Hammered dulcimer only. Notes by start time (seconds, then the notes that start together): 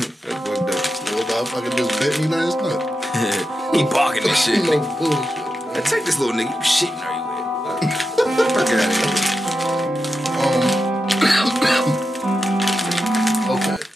0.31 C4
0.51 G4
0.71 B3
0.91 G4
1.11 B3
1.31 G4
1.50 C4
1.71 E4
2.30 C4
2.50 G4
2.70 B3
2.90 G4
3.09 B3
3.29 G4
3.49 C4
3.69 E4
4.28 B3
4.48 G4
4.68 B3
4.88 G4
5.07 B3
5.27 G4
5.47 B3
5.67 E4
6.26 B3
6.46 G4
6.66 B3
6.86 G4
7.06 B3
7.25 G4
7.45 B3
7.65 E4
8.25 C4
8.45 G4
8.64 B3
8.84 G4
9.04 B3
9.24 G4
9.44 C4
9.64 E4
10.24 C4
10.44 G4
10.64 B3
10.84 G4
11.04 B3
11.23 G4
11.43 C4
11.63 E4
12.23 B3
12.42 G4
12.62 B3
12.82 G4
13.02 B3
13.23 G4
13.43 B3
13.62 E4